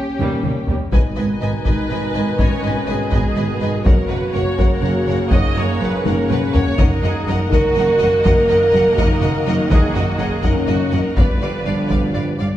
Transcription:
Already playing: french horn section A#3 C#4, violin section C#4 G4
0.19 double bass section D#2, cello section D#2, viola section G3 A#3, taiko mid
0.43 double bass section D#2, cello section D#2, viola section G3 A#3, taiko mid
0.68 double bass section D#2, cello section D#2, viola section G3 A#3, taiko low
0.92 double bass section G#1, cello section G#2, trombone section B2 D#3, string section G#3 B4 D#5 G#5, french horn section D#4, violin section B4 D#5 G#5, taiko
1.16 double bass section G#1, cello section G#2, violin section B4 D#5 G#5
1.41 double bass section G#1, cello section G#2, violin section B4 D#5 G#5
1.65 double bass section G#1, cello section G#2, violin section B4 D#5 G#5, viola section B4, taiko
1.88 double bass section G#1, cello section G#2, violin section B4 D#5
1.93 violin section G#5
2.14 double bass section G#1, cello section G#2, violin section B4 D#5 G#5
2.38 double bass section G#1, cello section G#2, french horn section C#4, violin section B4 D#5 G#5, viola section C#5, taiko
2.63 double bass section G#1, cello section G#2, violin section B4 D#5 G#5, viola section B4
2.87 double bass section G#1, cello section G#2, viola section G#4, violin section B4 D#5 G#5
3.10 double bass section G#1, cello section G#2, french horn section B3, violin section B4 D#5 G#5, taiko
3.36 double bass section G#1, cello section G#2, violin section B4 D#5 G#5
3.60 double bass section G#1, cello section G#2, violin section B4 D#5 G#5
3.84 double bass section F#1, cello section F#2, trombone section C#3, string section A#3 F#4 C#5 F#5, french horn section F#4, viola section A#4, violin section A#4 C#5 F#5, taiko
4.07 double bass section F#1, cello section F#2, violin section A#4 C#5 F#5, viola section B4
4.32 double bass section F#1, cello section F#2, violin section A#4 C#5 F#5, viola section C#5
4.57 double bass section F#1, cello section F#2, trombone section A#3, violin section A#4 C#5 F#5, viola section A#4, taiko
4.81 double bass section F#1, cello section F#2, violin section A#4 C#5 F#5
5.06 double bass section F#1, cello section F#2, violin section A#4 C#5 F#5
5.30 double bass section F#1, cello section F#2, french horn section D#4, violin section A#4 C#5 F#5, viola section D#5, taiko
5.56 double bass section F#1, cello section F#2, violin section A#4 C#5 F#5, viola section C#5
5.80 double bass section F#1, cello section F#2, violin section A#4 C#5 F#5, viola section B4
6.05 double bass section F#1, cello section F#2, french horn section C#4, violin section A#4 C#5 F#5, viola section A#4, taiko high
6.29 double bass section F#1, cello section F#2, violin section A#4 C#5 F#5, viola section B4, taiko mid
6.53 double bass section F#1, cello section F#2, violin section A#4 C#5 F#5, viola section C#5, taiko low
6.78 double bass section F#1, cello section F#2, trombone section D#3 A#3, string section A#3 F#4 D#5 F#5, french horn section D#4, violin section A#4 D#5 F#5, viola section A#4, taiko
7.03 double bass section F#1, cello section F#2, viola section G#4, violin section A#4 D#5 F#5
7.27 double bass section F#1, cello section F#2, violin section A#4 D#5 F#5, viola section A#4
7.50 double bass section F#1, cello section F#2, viola section F#4, french horn section A#4, violin section A#4 D#5 F#5, taiko
7.76 double bass section F#1, cello section F#2, violin section A#4 D#5 F#5
7.98 double bass section F#1, cello section F#2, violin section A#4 D#5
8.02 violin section F#5
8.23 double bass section F#1, cello section F#2, violin section A#4 D#5 F#5, viola section A#4, french horn section A#4, taiko
8.48 double bass section F#1, cello section F#2, violin section A#4 D#5 F#5
8.72 double bass section F#1, cello section F#2, violin section A#4 D#5 F#5
8.97 double bass section F#1, cello section F#2, french horn section D#4, violin section A#4 D#5 F#5, taiko
9.22 double bass section F#1, cello section F#2, violin section A#4 D#5 F#5
9.46 double bass section F#1, cello section F#2, violin section A#4 D#5 F#5
9.70 double bass section F#1, cello section F#2, french horn section D#4, viola section G#4, violin section A#4 D#5 F#5, taiko
9.94 double bass section F#1, cello section F#2, viola section F#4, violin section A#4 D#5 F#5
10.18 double bass section F#1, cello section F#2, viola section G#4, violin section A#4 D#5 F#5
10.42 double bass section F#1, cello section F#2, french horn section C#4, viola section A#4, violin section A#4 D#5 F#5, taiko
10.67 double bass section F#1, cello section F#2, viola section F#4, violin section A#4 D#5 F#5
10.92 double bass section F#1, cello section F#2, violin section A#4 D#5 F#5, viola section A#4
11.16 double bass section G1, cello section G2, trombone section D3 F3, string section G3 G4 D5 F5, french horn section B3, viola section B4, violin section D5 F5, taiko
11.41 double bass section G1, cello section G2, violin section D5 F5
11.65 double bass section G1, cello section G2, violin section D5 F5
11.89 double bass section G1, cello section G2, violin section D5 F5, taiko
12.14 double bass section G1, cello section G2, violin section D5 F5
12.39 double bass section G1, cello section G2, violin section D5 F5

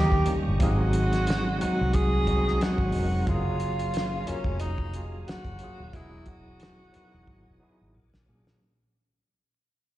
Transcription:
Already playing: fingered electric bass D#2, tenor saxophone G4, tonewheel organ G4 D#5 A#5 C#6
0.12 fingered electric bass D#2, kick
0.25 tine electric piano D#3 G3 A#3 C#4, closed hi-hat
0.30 tine electric piano G4
0.48 fingered electric bass G1
0.59 fingered electric bass G#1, tine electric piano F#3 G#3 C4 D#4, tonewheel organ F#3 G#5 C6, tenor saxophone F#4, kick, closed hi-hat
0.63 tine electric piano G#4
0.93 closed hi-hat
1.13 snare, closed hi-hat
1.27 snare, closed hi-hat
1.59 tine electric piano F#3 G#3 C4 D#4, tenor saxophone F#4, closed hi-hat
1.63 tine electric piano F#4, muted fingered electric bass stroke
1.81 fingered electric bass C2
1.93 tenor saxophone G#4, kick, closed hi-hat
2.26 tine electric piano F#3 G#3 B3 D#4, kick, closed hi-hat
2.31 tine electric piano F#4
2.35 tine electric piano C4
2.48 snare
2.61 tenor saxophone F#4, snare, closed hi-hat
2.78 fingered electric bass G#1, kick
2.92 fingered electric bass F1, tine electric piano F#3 G#3 C4 D#4, open hi-hat
2.98 tine electric piano A#4
3.26 fingered electric bass F#1, tine electric piano F#3 A#3 C#4 F4, tenor saxophone F4, tonewheel organ F5 A#5, kick, closed hi-hat
3.30 tine electric piano G#4
3.60 closed hi-hat
3.79 closed hi-hat
3.94 snare, closed hi-hat
4.26 tine electric piano F#3 A#3 C#4 F4, tenor saxophone C#4, muted fingered electric bass stroke, closed hi-hat
4.30 tine electric piano A#4
4.44 fingered electric bass F1, kick
4.60 tenor saxophone D#4, closed hi-hat
4.78 kick
4.92 tine electric piano F#3 A#3 C#4 F4 G4, closed hi-hat
5.03 tine electric piano G#4
5.27 tenor saxophone F#4, muted fingered electric bass stroke, snare, closed hi-hat
5.45 fingered electric bass F#1, kick, closed hi-hat
5.59 tine electric piano F#3 A#3 C#4 F4, closed hi-hat
5.64 tine electric piano G#4
5.80 fingered electric bass D#1
5.92 fingered electric bass E1, tine electric piano F#3 B3 E4 G#4 D#5, tenor saxophone E4, tonewheel organ F#4 D#5 G#5 D#6, kick, closed hi-hat
6.26 tenor saxophone F#4, kick, closed hi-hat
6.60 snare, closed hi-hat
6.92 tine electric piano F#3 B3 D#4 E4, muted fingered electric bass stroke, closed hi-hat
6.96 tine electric piano A#4
7.14 fingered electric bass E1
7.27 fingered electric bass G#1, kick
7.48 fingered electric bass E1
7.59 tine electric piano F#3 B3 D#4 E4
7.64 tine electric piano G#4
7.81 fingered electric bass G#1
7.94 fingered electric bass A#1, tonewheel organ A#4 F#5 D6
8.14 fingered electric bass A#1, snare
8.26 fingered electric bass A#2, tine electric piano F#3 A#3 C#4 D4 G#4
8.47 snare

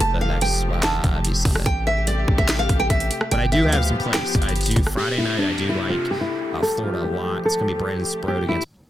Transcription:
Already playing: string section A3 G4
0.00 808-style bass F1, string section F3, nylon-string guitar A5, closed hi-hat
0.21 nylon-string guitar F5
0.41 nylon-string guitar G5, closed hi-hat
0.83 nylon-string guitar A5, finger snap, snare, closed hi-hat
1.04 808-style bass F1, kick, closed hi-hat
1.25 closed hi-hat
1.45 808-style bass F1, kick, open hi-hat
1.55 cross-stick
1.66 808-style bass A1, string section C3 A3 G4, nylon-string guitar G5, kick, closed hi-hat
1.87 nylon-string guitar E5
2.07 nylon-string guitar D5, closed hi-hat
2.28 808-style bass A1, kick
2.38 808-style bass A1, nylon-string guitar E5, kick
2.49 finger snap, snare, closed hi-hat
2.59 nylon-string guitar F5
2.69 808-style bass A1, kick, closed hi-hat
2.80 nylon-string guitar G5
2.90 808-style bass A1, nylon-string guitar E5, kick, closed hi-hat
3.00 closed hi-hat
3.11 closed hi-hat
3.21 cross-stick
3.31 808-style bass G1, string section F3 B3 G4, nylon-string guitar G5, closed hi-hat
3.52 nylon-string guitar E5
3.62 808-style bass D2
3.72 nylon-string guitar F5, closed hi-hat
4.14 nylon-string guitar G5, finger snap, snare, closed hi-hat
4.35 808-style bass G1, kick, closed hi-hat
4.42 closed hi-hat
4.49 closed hi-hat
4.56 closed hi-hat
4.61 closed hi-hat
4.66 closed hi-hat
4.71 closed hi-hat
4.76 808-style bass G1, kick, closed hi-hat
4.87 cross-stick
4.97 string section C3 A3 G4, nylon-string guitar G4, downlifter
5.18 nylon-string guitar E4
5.38 nylon-string guitar D4
5.69 nylon-string guitar E4
5.90 nylon-string guitar F4
6.11 nylon-string guitar G4
6.21 nylon-string guitar E4
6.62 string section F3, nylon-string guitar A4
6.83 nylon-string guitar F4
7.04 nylon-string guitar G4
7.45 nylon-string guitar A4
8.28 string section C3, nylon-string guitar G4
8.49 nylon-string guitar E4

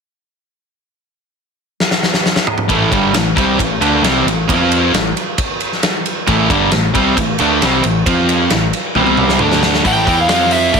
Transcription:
1.80 snare
1.91 snare
2.03 snare
2.14 snare
2.26 snare
2.36 snare
2.47 mid tom
2.58 mid tom
2.68 picked electric bass A1, distorted electric guitar A2 E3 A3, kick, ride
2.90 picked electric bass G1, distorted electric guitar G2 D3 G3, kick, ride
3.13 picked electric bass A1, distorted electric guitar A2 E3, snare, ride
3.35 picked electric bass C2, distorted electric guitar C3 G3 C4, kick, ride
3.59 picked electric bass A1, distorted electric guitar A2 E3, kick, ride
3.81 picked electric bass D2, distorted electric guitar D3 A3 D4, ride
4.02 picked electric bass C2, distorted electric guitar C3 G3 C4, snare, ride
4.25 picked electric bass A1, distorted electric guitar A2 E3, ride
4.49 picked electric bass F2, distorted electric guitar F3 C4 F4, kick, ride
4.72 ride
4.92 picked electric bass A1, distorted electric guitar A2 E3, snare, ride
5.17 ride
5.38 kick, ride
5.60 ride
5.72 snare
5.83 snare, ride
6.06 ride
6.27 picked electric bass A1, distorted electric guitar A2 E3 A3, kick, ride
6.50 picked electric bass G1, distorted electric guitar G2 D3 G3, kick, ride
6.72 picked electric bass A1, distorted electric guitar A2 E3, snare, ride
6.94 picked electric bass C2, distorted electric guitar C3 G3 C4, kick, ride
7.17 picked electric bass A1, distorted electric guitar A2 E3, kick, ride
7.38 picked electric bass D2, distorted electric guitar D3 A3 D4, ride
7.62 picked electric bass C2, distorted electric guitar C3 G3 C4, snare, ride
7.84 picked electric bass A1, distorted electric guitar A2 E3, ride
8.06 picked electric bass F2, distorted electric guitar F3 C4 F4, kick, ride
8.29 ride
8.50 picked electric bass A1, distorted electric guitar A2 E3, snare, ride
8.73 ride
8.95 picked electric bass C2, distorted electric guitar C3 G3 C4, high tom
9.07 high tom
9.17 mid tom
9.29 snare
9.39 picked electric bass D2, distorted electric guitar D3 A3 D4, mid tom
9.52 snare
9.63 snare
9.74 snare
9.84 picked electric bass A1, distorted electric guitar A2 E3 A3, lead electric guitar G5, kick, open hi-hat
10.07 picked electric bass E2, distorted electric guitar E3 B3 E4, kick, open hi-hat
10.21 lead electric guitar F5
10.29 picked electric bass F2, distorted electric guitar F3 C4 F4, snare, open hi-hat
10.51 lead electric guitar E5, open hi-hat
10.74 picked electric bass D2, distorted electric guitar D3 A3 D4, kick, open hi-hat

